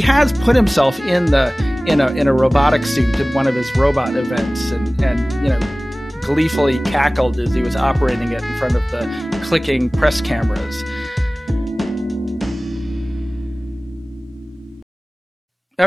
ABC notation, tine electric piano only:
X:1
M:4/4
L:1/16
Q:"Swing 16ths" 1/4=97
K:Bdor
V:1 name="Tine electric piano"
[A,CDE]6- [A,CDE] z3 [A,CDE]2 [G,B,D^E]4 | [A,B,CE]6- [A,B,CE] z3 [A,B,CE]6 | [A,CDF]6- [A,CDF] z3 [A,CDF]6 | [A,CDE]6- [A,CDE] z3 [A,CDE]6 |
[A,CDE]6- [A,CDE] z3 [A,CDE]2 [G,B,D^E]4 | [A,CDE]16 |]